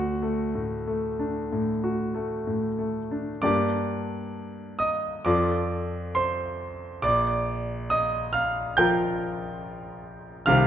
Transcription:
grand piano
Already playing: D2 F#4 F#5
0.22 A3
0.55 A2
0.87 A3
1.19 D4
1.52 A2
1.84 F#4
2.14 A3
2.47 A2
2.79 A3
3.11 D4
3.42 G2 A#3 D4 G4 D5 D6
4.79 D#5 D#6
5.25 F2 F3 F4 A4 D5 D6
6.15 C5 C6
7.02 A#1 D5 D6
7.90 D#5 D#6
8.33 F5 F6
8.77 F3 F4 A#4 G5 G6
10.46 C2 D#3 C4 G4 F5 F6

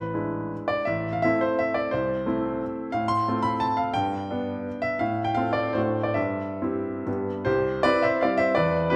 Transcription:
grand piano
Already playing: A1 B4
0.14 G#3 D4 E4
0.68 D5
0.85 A1 E5
1.13 F5
1.22 A3 C4 E4 E5
1.41 C5
1.59 E5
1.74 D5
1.91 C2 C5
2.26 A3 C4 E4
2.92 A2 F5
3.08 C6
3.28 A3 C4 F4
3.43 B5
3.60 A5
3.77 F5
3.94 G2 G5
4.31 B3 D4
4.82 E5
4.99 A2 F5
5.24 G5
5.35 A3 C4 F4 F5
5.53 D5
5.73 A2 A3 D4 F#4 C5
6.03 D5
6.14 G2 E5
6.62 C4 E4 G4
7.06 G2 B3 D4 G4
7.45 C2 G4 C5
7.83 C4 E4 B4 D5
8.02 C5 E5
8.21 G3 C4 E4 D5 F5
8.37 C5 E5
8.55 E2 B4 D5
8.90 C4 E4 G4 B4

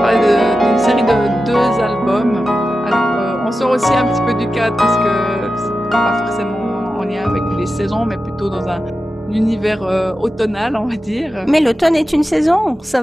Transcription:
grand piano
Already playing: B1 F#3 A#3 C#4 G#4 A#4 B4 C#5 D#5 F5 F#5 G#5 A#5 B5 C#6 D#6
0.15 C#4 F4 A#4 C#5 F5
0.38 A#3 F#4 B4 D#5 F#5
0.60 B3 G#4 C#5 F5 G#5
0.84 A#3 A#4 D#5 F#5 A#5
1.07 C#2 B4 F5 G#5 B5
1.32 F3
1.54 G#3 C#5 F#5 A#5 C#6
1.79 F3
2.02 B3
2.24 G#3
2.46 F3 D#5 G#5 B5 D#6
2.70 G#3
2.91 B3 F5 A#5 C#6 F6
3.17 G#3
3.41 A#3
3.62 G#3
3.83 A#1 C#5 F#5 A#5 C#6
4.09 F3
4.32 G#3
4.56 F3
4.79 A#3 D#5 G#5 B5 D#6
5.09 G#3
5.36 F3
5.65 G#3
5.92 A#3 F5 A#5 C#6 F6
6.27 G#3
6.62 A#3
6.95 G#3
7.25 D#1 A#1 D#6
8.53 F4 A#4 D#5

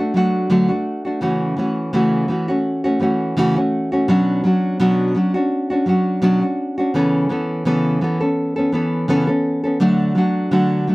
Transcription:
nylon-string guitar
Already playing: F#4
0.00 A3 D4
0.14 F#3 A3 D4 F#4
0.50 D3 F#3 A3 D4 F#4
0.69 A3 D4 F#4
1.05 A3 D4 F#4
1.21 C#3 E3 A3 C#4 F#4
1.57 E3 A3 C#4 F#4
1.93 C#3 E3 A3 C#4 F#4
2.28 E3 A3 C#4 F#4
2.48 A3 C#4 F#4
2.84 A3 C#4 F#4
3.00 E3 A3 C#4 F#4
3.37 C#3 E3 A3 C#4 F#4
3.56 A3 C#4 F#4
3.92 A3 C#4 F#4
4.08 B2 F#3 C#4 D4 F#4
4.44 F#3 C#4 D4 F#4
4.80 B2 F#3 C#4 D4 F#4
5.15 F#3 C#4 D4 F#4
5.34 C#4 D4 F#4
5.70 C#4 D4 F#4
5.86 F#3 C#4 D4 F#4
6.22 B2 F#3 C#4 D4 F#4
6.41 C#4 D4 F#4
6.78 C#4 D4 F#4
6.94 C#3 E3 B3 C#4 A4
7.29 E3 B3 C#4 A4
7.65 C#3 E3 B3 C#4 A4
8.01 E3 B3 C#4 A4
8.21 B3 C#4 A4
8.56 B3 C#4 A4
8.72 E3 B3 C#4 A4
9.08 C#3 E3 B3 C#4 A4
9.27 B3 C#4 A4
9.64 B3 C#4 A4
9.80 D3 F#3 A3 D4 F#4
10.15 F#3 A3 D4 F#4
10.51 D3 F#3 A3 D4 F#4
10.87 F#3 A3 D4 F#4

